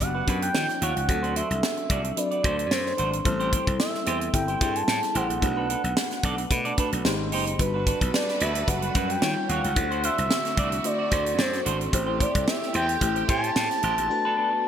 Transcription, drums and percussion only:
0.00 kick, closed hi-hat
0.27 kick, closed hi-hat
0.42 closed hi-hat
0.55 snare
0.69 snare, closed hi-hat
0.82 closed hi-hat
0.97 closed hi-hat
1.09 kick, closed hi-hat
1.24 closed hi-hat
1.36 closed hi-hat
1.51 closed hi-hat
1.63 snare
1.77 closed hi-hat
1.90 kick, closed hi-hat
2.05 closed hi-hat
2.17 closed hi-hat
2.31 closed hi-hat
2.44 kick, closed hi-hat
2.59 closed hi-hat
2.71 snare
2.86 snare
2.98 closed hi-hat
3.13 closed hi-hat
3.25 kick, closed hi-hat
3.40 closed hi-hat
3.53 kick, closed hi-hat
3.67 kick, closed hi-hat
3.80 snare
3.95 snare
4.06 closed hi-hat
4.21 closed hi-hat
4.34 kick, closed hi-hat
4.48 closed hi-hat
4.61 kick, closed hi-hat
4.76 closed hi-hat
4.88 snare
5.03 snare, closed hi-hat
5.15 closed hi-hat
5.30 closed hi-hat
5.42 kick, closed hi-hat
5.70 closed hi-hat
5.84 closed hi-hat
5.97 snare
6.11 snare, closed hi-hat
6.23 kick, closed hi-hat
6.38 closed hi-hat
6.51 kick, closed hi-hat
6.65 closed hi-hat
6.78 kick, closed hi-hat
6.93 closed hi-hat
7.05 snare
7.32 open hi-hat
7.47 closed hi-hat
7.59 kick, closed hi-hat
7.87 kick, closed hi-hat
8.01 kick, closed hi-hat
8.14 snare
8.29 snare
8.40 closed hi-hat
8.55 closed hi-hat
8.68 kick, closed hi-hat
8.82 closed hi-hat
8.95 kick, closed hi-hat
9.10 closed hi-hat
9.22 snare
9.49 closed hi-hat
9.64 closed hi-hat
9.76 kick, closed hi-hat
9.91 closed hi-hat
10.03 closed hi-hat
10.18 closed hi-hat
10.31 snare
10.45 snare, closed hi-hat
10.57 kick, closed hi-hat
10.72 closed hi-hat
10.84 closed hi-hat
11.11 kick, closed hi-hat
11.26 closed hi-hat
11.39 snare
11.53 snare, closed hi-hat
11.66 closed hi-hat
11.81 closed hi-hat
11.93 kick, closed hi-hat
12.20 kick, closed hi-hat
12.35 kick, closed hi-hat
12.48 snare
12.63 snare
12.74 closed hi-hat
12.89 closed hi-hat
13.01 kick, closed hi-hat
13.16 closed hi-hat
13.29 kick, closed hi-hat
13.44 closed hi-hat
13.56 snare
13.71 snare, closed hi-hat
13.83 closed hi-hat
13.98 closed hi-hat

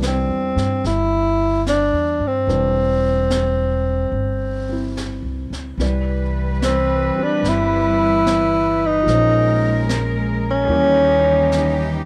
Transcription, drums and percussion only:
0.02 snare, hi-hat pedal
0.57 snare
0.84 brush sweep, snare
1.66 snare, hi-hat pedal
2.49 brush sweep, snare
3.30 snare, hi-hat pedal
4.13 brush sweep
4.97 snare, hi-hat pedal
5.52 snare
5.79 brush sweep, snare
6.62 snare, hi-hat pedal
7.44 brush sweep, snare
8.27 snare, hi-hat pedal
9.07 brush sweep, snare
9.89 snare, hi-hat pedal
10.70 brush sweep
11.52 snare, hi-hat pedal

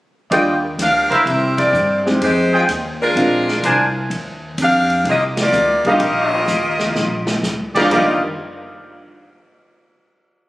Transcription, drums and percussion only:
0.32 ride
0.79 snare, hi-hat pedal, ride
1.11 kick, ride
1.27 ride
1.58 kick, ride
1.74 hi-hat pedal
2.06 snare
2.22 ride
2.69 hi-hat pedal, ride
3.17 ride
3.48 snare
3.63 hi-hat pedal, ride
4.11 ride
4.58 hi-hat pedal, ride
4.90 ride
5.05 ride
5.37 snare, ride
5.53 hi-hat pedal
5.85 kick, ride
6.00 ride
6.47 snare, hi-hat pedal
6.79 snare
6.95 snare
7.27 snare
7.43 snare, hi-hat pedal
7.75 kick, crash
7.91 kick, floor tom, ride bell

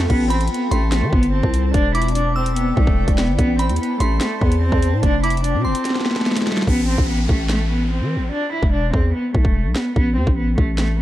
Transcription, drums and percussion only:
0.10 kick, crash
0.30 closed hi-hat
0.41 closed hi-hat
0.48 closed hi-hat
0.54 closed hi-hat
0.71 closed hi-hat
0.92 snare, closed hi-hat
1.13 kick
1.23 closed hi-hat
1.43 kick
1.54 closed hi-hat
1.74 kick, closed hi-hat
1.95 closed hi-hat
2.02 closed hi-hat
2.08 closed hi-hat
2.15 closed hi-hat
2.46 closed hi-hat
2.56 closed hi-hat
2.77 kick
2.87 kick
3.08 kick, closed hi-hat
3.18 snare
3.39 kick, closed hi-hat
3.59 closed hi-hat
3.69 closed hi-hat
3.76 closed hi-hat
3.83 closed hi-hat
4.00 closed hi-hat
4.21 snare, closed hi-hat
4.41 kick
4.52 closed hi-hat
4.72 kick
4.82 closed hi-hat
5.03 kick, closed hi-hat
5.24 closed hi-hat
5.30 closed hi-hat
5.37 closed hi-hat
5.44 closed hi-hat
5.75 closed hi-hat
5.85 snare, closed hi-hat
5.90 snare
5.95 snare
6.01 snare
6.06 snare
6.11 snare
6.16 snare
6.21 snare
6.26 snare
6.31 snare
6.37 snare, closed hi-hat
6.42 snare
6.47 snare
6.52 snare
6.57 snare
6.62 snare
6.67 kick
6.98 kick
7.29 kick
7.50 snare
8.63 kick
8.94 kick
9.35 kick
9.45 kick
9.76 snare
9.96 kick
10.27 kick
10.58 kick
10.78 snare

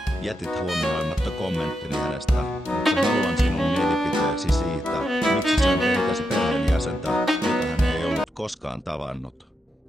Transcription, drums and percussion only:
0.07 kick, ride
0.44 ride
0.81 snare, ride
1.01 ride
1.17 kick, ride
1.54 ride
1.92 snare, ride
2.28 kick, ride
2.65 ride
3.02 snare, ride
3.23 ride
3.39 kick, ride
3.76 ride
4.13 snare, ride
4.49 kick, ride
4.86 ride
5.22 snare, ride
5.42 ride
5.58 kick, ride
5.94 ride
6.31 snare, ride
6.68 kick, ride
7.06 ride
7.42 snare, ride
7.62 ride
7.79 kick, ride
8.16 ride

